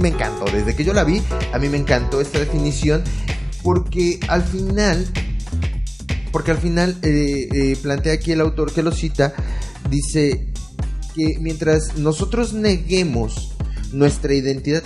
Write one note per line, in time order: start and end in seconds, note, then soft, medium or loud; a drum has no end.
0.00 kick loud
0.00 closed hi-hat medium
0.00 sub drop medium
0.13 0.20 F#1 medium
0.13 0.38 F#4 medium
0.13 0.38 G#4 medium
0.13 0.38 A4 medium
0.13 0.38 G#5 loud
0.24 open hi-hat loud
0.37 closed hi-hat medium
0.47 0.76 C#2 medium
0.47 0.64 F#4 medium
0.47 0.64 G#4 medium
0.47 0.64 A4 medium
0.47 0.64 G#5 medium
0.47 kick loud
0.47 clap loud
0.47 closed hi-hat medium
0.71 open hi-hat medium
0.84 1.12 B1 medium
0.84 closed hi-hat medium
0.95 1.10 F#4 medium
0.95 1.10 A4 medium
0.95 1.10 B4 medium
0.95 1.10 G#5 medium
0.95 kick loud
0.95 closed hi-hat medium
1.18 1.47 B1 loud
1.18 open hi-hat loud
1.31 1.86 F#4 medium
1.31 1.86 A4 medium
1.31 1.86 B4 medium
1.31 1.86 E5 medium
1.31 closed hi-hat medium
1.41 kick loud
1.41 clap loud
1.41 closed hi-hat soft
1.54 1.61 B1 loud
1.65 open hi-hat loud
1.78 1.92 F#1 medium
1.78 closed hi-hat medium
1.88 2.13 F#4 medium
1.88 2.13 A4 medium
1.88 2.13 B4 medium
1.88 2.13 F#5 medium
1.88 kick loud
1.88 clap medium
1.88 closed hi-hat medium
2.01 2.08 B1 medium
2.12 open hi-hat loud
2.24 closed hi-hat medium
2.35 2.64 F#1 medium
2.35 kick loud
2.35 clap loud
2.35 closed hi-hat soft
2.48 2.62 F#4 medium
2.48 2.62 A4 medium
2.48 2.62 B4 medium
2.48 2.62 E5 medium
2.59 open hi-hat loud
2.71 2.99 F#1 loud
2.71 closed hi-hat medium
2.82 kick loud
2.82 closed hi-hat soft
3.05 3.34 F#1 loud
3.05 open hi-hat loud
3.18 closed hi-hat medium
3.29 kick loud
3.29 clap loud
3.29 closed hi-hat soft
3.42 3.48 F#1 medium
3.52 open hi-hat loud
3.65 3.79 F#2 medium
3.65 closed hi-hat medium
3.76 kick loud
3.76 closed hi-hat medium
3.88 3.95 F#1 medium
3.99 open hi-hat loud
4.12 closed hi-hat medium
4.23 4.51 C#2 medium
4.23 kick loud
4.23 clap loud
4.23 closed hi-hat soft
4.46 open hi-hat loud
4.59 4.86 E1 medium
4.59 closed hi-hat medium
4.70 kick loud
4.70 closed hi-hat soft
4.93 5.21 E1 loud
4.93 open hi-hat loud
5.06 closed hi-hat medium
5.16 kick loud
5.16 clap loud
5.16 closed hi-hat soft
5.29 5.36 E1 medium
5.40 open hi-hat loud
5.52 5.66 E2 medium
5.52 closed hi-hat medium
5.63 kick loud
5.63 clap medium
5.63 closed hi-hat soft
5.76 5.83 E1 medium
5.87 open hi-hat loud
5.99 closed hi-hat medium
6.10 6.18 E2 loud
6.10 kick loud
6.10 clap loud
6.10 closed hi-hat soft
6.34 open hi-hat loud
6.46 6.53 E1 medium
6.46 closed hi-hat medium
6.57 kick loud
6.80 open hi-hat loud
7.04 kick loud
7.27 open hi-hat medium
7.51 kick loud
7.74 open hi-hat loud
7.98 kick loud
8.21 open hi-hat medium
8.45 kick loud
8.68 open hi-hat medium
8.91 kick loud
9.15 open hi-hat medium
9.38 kick loud
9.62 open hi-hat medium
9.85 kick loud
10.09 open hi-hat medium
10.32 kick loud
10.56 open hi-hat medium
10.79 kick loud
11.02 open hi-hat medium
11.26 kick loud
11.49 open hi-hat medium
11.73 kick loud
11.96 open hi-hat medium
12.20 kick loud
12.43 open hi-hat medium
12.67 kick loud
12.90 open hi-hat medium
13.13 kick medium
13.37 kick medium
13.37 open hi-hat medium
13.60 kick loud
13.84 open hi-hat medium
14.07 kick medium
14.07 snare medium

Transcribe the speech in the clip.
me encantó, desde que yo la vi, a mí me encantó esta definición, porque al final, porque al final eh, eh, plantea aquí el autor que lo cita, dice que mientras nosotros neguemos nuestra identidad